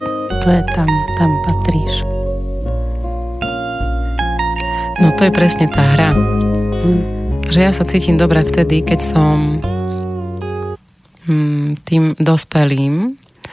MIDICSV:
0, 0, Header, 1, 4, 480
1, 0, Start_track
1, 0, Key_signature, -5, "major"
1, 0, Tempo, 777202
1, 192, Time_signature, 6, 3, 24, 8
1, 6647, End_track
2, 0, Start_track
2, 0, Title_t, "Pedal steel guitar"
2, 0, Program_c, 0, 26
2, 0, Note_on_c, 0, 75, 67
2, 176, Note_off_c, 0, 75, 0
2, 187, Note_on_c, 0, 78, 86
2, 413, Note_off_c, 0, 78, 0
2, 421, Note_on_c, 0, 80, 80
2, 455, Note_off_c, 0, 80, 0
2, 545, Note_on_c, 0, 82, 86
2, 659, Note_off_c, 0, 82, 0
2, 667, Note_on_c, 0, 82, 93
2, 1364, Note_off_c, 0, 82, 0
2, 2113, Note_on_c, 0, 77, 96
2, 2588, Note_on_c, 0, 80, 98
2, 2606, Note_off_c, 0, 77, 0
2, 2710, Note_off_c, 0, 80, 0
2, 2712, Note_on_c, 0, 82, 88
2, 2811, Note_off_c, 0, 82, 0
2, 2818, Note_on_c, 0, 82, 96
2, 3060, Note_off_c, 0, 82, 0
2, 3063, Note_on_c, 0, 80, 104
2, 3289, Note_off_c, 0, 80, 0
2, 3296, Note_on_c, 0, 80, 93
2, 3530, Note_on_c, 0, 77, 85
2, 3550, Note_off_c, 0, 80, 0
2, 3775, Note_on_c, 0, 75, 79
2, 3788, Note_off_c, 0, 77, 0
2, 4238, Note_off_c, 0, 75, 0
2, 5953, Note_on_c, 0, 66, 71
2, 6292, Note_off_c, 0, 66, 0
2, 6292, Note_on_c, 0, 65, 71
2, 6430, Note_off_c, 0, 65, 0
2, 6433, Note_on_c, 0, 68, 77
2, 6647, Note_off_c, 0, 68, 0
2, 6647, End_track
3, 0, Start_track
3, 0, Title_t, "Steel-string acoustic guitar"
3, 0, Program_c, 1, 25
3, 0, Note_on_c, 1, 44, 70
3, 0, Note_on_c, 1, 60, 54
3, 0, Note_on_c, 1, 63, 58
3, 0, Note_on_c, 1, 70, 59
3, 0, Note_on_c, 1, 72, 67
3, 157, Note_off_c, 1, 60, 0
3, 158, Note_off_c, 1, 72, 0
3, 159, Note_off_c, 1, 63, 0
3, 185, Note_off_c, 1, 44, 0
3, 185, Note_on_c, 1, 54, 69
3, 190, Note_on_c, 1, 66, 55
3, 191, Note_off_c, 1, 70, 0
3, 193, Note_on_c, 1, 70, 55
3, 199, Note_on_c, 1, 73, 60
3, 429, Note_off_c, 1, 73, 0
3, 431, Note_on_c, 1, 73, 60
3, 663, Note_off_c, 1, 66, 0
3, 671, Note_on_c, 1, 66, 53
3, 674, Note_off_c, 1, 70, 0
3, 676, Note_on_c, 1, 70, 50
3, 1149, Note_off_c, 1, 73, 0
3, 1149, Note_on_c, 1, 49, 60
3, 1152, Note_on_c, 1, 73, 67
3, 1394, Note_off_c, 1, 73, 0
3, 1396, Note_on_c, 1, 73, 66
3, 1601, Note_off_c, 1, 49, 0
3, 1602, Note_off_c, 1, 66, 0
3, 1605, Note_off_c, 1, 70, 0
3, 1628, Note_off_c, 1, 54, 0
3, 1638, Note_on_c, 1, 46, 73
3, 1639, Note_off_c, 1, 73, 0
3, 1642, Note_on_c, 1, 73, 66
3, 1875, Note_on_c, 1, 65, 59
3, 2117, Note_on_c, 1, 58, 59
3, 2120, Note_on_c, 1, 61, 51
3, 2593, Note_off_c, 1, 65, 0
3, 2597, Note_on_c, 1, 53, 70
3, 2602, Note_on_c, 1, 65, 65
3, 2834, Note_off_c, 1, 73, 0
3, 2841, Note_on_c, 1, 73, 64
3, 3045, Note_off_c, 1, 46, 0
3, 3045, Note_off_c, 1, 53, 0
3, 3045, Note_off_c, 1, 58, 0
3, 3046, Note_off_c, 1, 61, 0
3, 3047, Note_off_c, 1, 73, 0
3, 3048, Note_off_c, 1, 65, 0
3, 3074, Note_on_c, 1, 44, 75
3, 3077, Note_on_c, 1, 56, 62
3, 3082, Note_on_c, 1, 61, 57
3, 3085, Note_on_c, 1, 65, 59
3, 3089, Note_on_c, 1, 68, 73
3, 3316, Note_off_c, 1, 65, 0
3, 3324, Note_on_c, 1, 65, 60
3, 3551, Note_off_c, 1, 56, 0
3, 3551, Note_off_c, 1, 61, 0
3, 3554, Note_on_c, 1, 56, 61
3, 3558, Note_on_c, 1, 61, 59
3, 3765, Note_off_c, 1, 61, 0
3, 3768, Note_off_c, 1, 65, 0
3, 3787, Note_off_c, 1, 44, 0
3, 3794, Note_on_c, 1, 44, 81
3, 3795, Note_off_c, 1, 56, 0
3, 3797, Note_on_c, 1, 56, 72
3, 3801, Note_on_c, 1, 63, 66
3, 3804, Note_on_c, 1, 66, 67
3, 3807, Note_off_c, 1, 68, 0
3, 3810, Note_on_c, 1, 72, 75
3, 4019, Note_off_c, 1, 63, 0
3, 4024, Note_off_c, 1, 66, 0
3, 4027, Note_on_c, 1, 63, 68
3, 4151, Note_off_c, 1, 63, 0
3, 4151, Note_on_c, 1, 66, 47
3, 4272, Note_off_c, 1, 56, 0
3, 4274, Note_on_c, 1, 56, 65
3, 4280, Note_on_c, 1, 63, 67
3, 4486, Note_off_c, 1, 63, 0
3, 4490, Note_off_c, 1, 72, 0
3, 4510, Note_off_c, 1, 66, 0
3, 4512, Note_off_c, 1, 44, 0
3, 4514, Note_on_c, 1, 49, 72
3, 4517, Note_on_c, 1, 68, 72
3, 4760, Note_on_c, 1, 65, 63
3, 4990, Note_off_c, 1, 56, 0
3, 4993, Note_on_c, 1, 56, 63
3, 4997, Note_on_c, 1, 61, 54
3, 5468, Note_off_c, 1, 65, 0
3, 5471, Note_off_c, 1, 49, 0
3, 5472, Note_on_c, 1, 44, 73
3, 5475, Note_on_c, 1, 65, 62
3, 5709, Note_off_c, 1, 68, 0
3, 5717, Note_on_c, 1, 68, 66
3, 5922, Note_off_c, 1, 56, 0
3, 5923, Note_off_c, 1, 65, 0
3, 5924, Note_off_c, 1, 61, 0
3, 5950, Note_off_c, 1, 44, 0
3, 5950, Note_on_c, 1, 54, 59
3, 5955, Note_on_c, 1, 70, 58
3, 6431, Note_on_c, 1, 66, 55
3, 6641, Note_off_c, 1, 66, 0
3, 6642, Note_off_c, 1, 70, 0
3, 6647, Note_off_c, 1, 54, 0
3, 6647, Note_off_c, 1, 68, 0
3, 6647, End_track
4, 0, Start_track
4, 0, Title_t, "Upright bass"
4, 0, Program_c, 2, 32
4, 191, Note_on_c, 2, 30, 78
4, 647, Note_off_c, 2, 30, 0
4, 666, Note_on_c, 2, 30, 78
4, 897, Note_off_c, 2, 30, 0
4, 906, Note_on_c, 2, 30, 86
4, 1629, Note_off_c, 2, 30, 0
4, 1629, Note_on_c, 2, 34, 91
4, 2086, Note_off_c, 2, 34, 0
4, 2110, Note_on_c, 2, 34, 79
4, 2339, Note_off_c, 2, 34, 0
4, 2349, Note_on_c, 2, 34, 88
4, 3072, Note_off_c, 2, 34, 0
4, 3072, Note_on_c, 2, 32, 90
4, 3527, Note_off_c, 2, 32, 0
4, 3548, Note_on_c, 2, 32, 81
4, 3777, Note_off_c, 2, 32, 0
4, 3784, Note_on_c, 2, 32, 94
4, 4505, Note_off_c, 2, 32, 0
4, 4505, Note_on_c, 2, 37, 92
4, 4963, Note_off_c, 2, 37, 0
4, 4986, Note_on_c, 2, 37, 98
4, 5215, Note_off_c, 2, 37, 0
4, 5224, Note_on_c, 2, 37, 95
4, 5921, Note_off_c, 2, 37, 0
4, 5949, Note_on_c, 2, 42, 91
4, 6644, Note_off_c, 2, 42, 0
4, 6647, End_track
0, 0, End_of_file